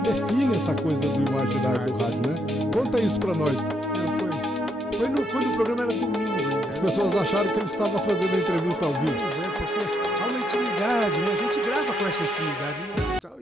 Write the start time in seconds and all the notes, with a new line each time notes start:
Already playing: G#2 G#3 B3 C#4 D#4 G#4 B4 G#5
0.04 B4, open hi-hat
0.17 closed hi-hat
0.29 G#4, kick, closed hi-hat
0.41 open hi-hat
0.53 G#4, open hi-hat
0.66 G#5, closed hi-hat
0.78 G#4, kick, closed hi-hat
0.90 closed hi-hat
1.02 D#5, open hi-hat
1.15 G#5, closed hi-hat
1.26 G#4, kick, closed hi-hat
1.39 G#5, closed hi-hat
1.51 B4, open hi-hat
1.63 closed hi-hat
1.75 G#4, kick, closed hi-hat
1.88 closed hi-hat
2.00 G#4, open hi-hat
2.12 G#5, closed hi-hat
2.24 G#4, kick, closed hi-hat
2.37 closed hi-hat
2.48 D#4 D#5, open hi-hat
2.61 G#5, closed hi-hat
2.73 G#4, kick, closed hi-hat
2.85 G#5, closed hi-hat
2.97 B4, open hi-hat
3.10 closed hi-hat
3.22 G#4, kick, closed hi-hat
3.34 closed hi-hat
3.46 G#4, open hi-hat
3.58 G#5, closed hi-hat
3.70 G#4, kick, closed hi-hat
3.83 closed hi-hat
3.95 D#5, open hi-hat
4.07 G#5, closed hi-hat
4.19 G#4, kick, closed hi-hat
4.32 G#5, open hi-hat
4.44 G#5, open hi-hat
4.56 closed hi-hat
4.68 G#4, kick, closed hi-hat
4.80 closed hi-hat
4.92 G#4, open hi-hat
5.05 D#5, closed hi-hat
5.17 C#4 E4 G#4 A4, kick, closed hi-hat, riser
5.29 closed hi-hat
5.41 G#4, open hi-hat
5.54 G#5, closed hi-hat
5.65 G#4, kick, closed hi-hat
5.78 closed hi-hat
5.90 E5, open hi-hat
6.02 G#5, closed hi-hat
6.12 G#4 A4 C#5, kick, closed hi-hat
6.27 closed hi-hat
6.39 G#4, open hi-hat
6.51 G#5, closed hi-hat
6.63 G#4, kick, closed hi-hat
6.76 closed hi-hat
6.87 E5, open hi-hat
6.92 A5
7.00 G#5, closed hi-hat
7.12 G#4 A4, kick, closed hi-hat
7.24 closed hi-hat
7.36 G#4, open hi-hat
7.49 G#5, closed hi-hat
7.61 G#4, kick, closed hi-hat
7.73 closed hi-hat
7.85 E5, open hi-hat
7.97 G#5, closed hi-hat
8.09 G#4 A4, kick, closed hi-hat
8.22 open hi-hat
8.34 G#4, open hi-hat
8.46 G#5, closed hi-hat
8.58 G#4, kick, closed hi-hat
8.71 closed hi-hat
8.83 E5, open hi-hat
8.95 G#5, closed hi-hat
9.07 F#2 F#3 C#4 F#4 G#4, kick, closed hi-hat
9.19 closed hi-hat
9.31 G#4, kick, open hi-hat
9.44 G#5, closed hi-hat
9.56 G#4, kick, closed hi-hat
9.68 closed hi-hat
9.80 G#4, kick, open hi-hat
9.93 G#5, closed hi-hat
10.04 G#4, kick, closed hi-hat
10.17 closed hi-hat
10.29 G#4, kick, open hi-hat
10.41 G#5, closed hi-hat
10.53 G#4, kick, closed hi-hat
10.66 closed hi-hat
10.78 G#4, kick, open hi-hat
10.83 G#5
10.90 G#5, closed hi-hat
11.02 G#4, kick, closed hi-hat
11.15 kick, closed hi-hat
11.26 G#4, kick, open hi-hat
11.39 kick, closed hi-hat
11.51 G#4, kick, closed hi-hat
11.63 kick, closed hi-hat
11.75 G#4, kick, open hi-hat
11.88 kick, closed hi-hat
12.00 G#4, kick, closed hi-hat
12.12 kick, open hi-hat
12.24 G#4, kick, open hi-hat
12.37 kick, closed hi-hat
12.97 D#3 G#3 B3 D#4 F#4 G#4 F#5 G#5, kick, closed hi-hat, crash, impact
13.10 closed hi-hat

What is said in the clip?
define essa coisa do imaginário do rádio, do rádio né? Do, do Conta rádio. isso para nós. Não, foi. Foi no, quando o programa era domingo ainda. As pessoas domingo, acharam que ele estava fazendo a entrevista ao, ao vivo. vivo. É, porque há uma intimidade, né? A gente grava com essa intimidade mesmo tal,